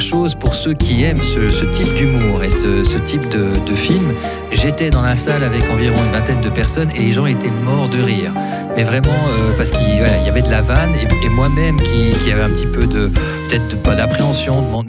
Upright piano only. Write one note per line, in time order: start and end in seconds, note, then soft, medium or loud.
0.00 0.83 G3 medium
0.00 0.83 D4 soft
0.12 0.44 G5 medium
0.46 0.78 D5 medium
0.80 1.47 F3 medium
1.15 1.82 C4 soft
1.48 2.82 F3 soft
1.84 2.84 C4 soft
2.86 4.88 D#3 medium
3.21 3.88 A#3 soft
3.56 4.89 D#4 soft
3.90 4.90 A#3 soft
4.24 4.56 F5 medium
4.58 4.90 D#5 medium
4.93 6.95 D3 medium
5.28 6.61 A3 soft
5.61 6.95 D4 medium
5.96 6.96 F#4 medium
6.98 7.66 G3 medium
7.34 8.00 D#4 soft
7.67 8.01 G3 soft
8.02 9.02 G3 medium
8.35 9.02 D4 medium
8.35 8.52 G5 medium
8.52 8.68 F5 medium
8.70 9.04 G4 medium
8.70 9.02 D5 medium
9.04 11.06 C3 medium
9.38 10.05 D#4 soft
9.73 11.07 G3 soft
10.07 10.74 D#4 medium
10.42 11.08 G4 medium
10.76 11.09 D#4 medium
11.11 11.78 F3 medium
11.46 12.13 C4 medium
11.80 12.48 F3 soft
12.14 12.82 C4 medium
12.49 13.15 F3 medium
12.83 13.16 C4 medium
13.17 14.76 D#3 medium
13.52 14.19 D#4 medium
13.86 14.76 C4 medium
14.20 14.76 D#4 medium
14.54 14.76 G4 medium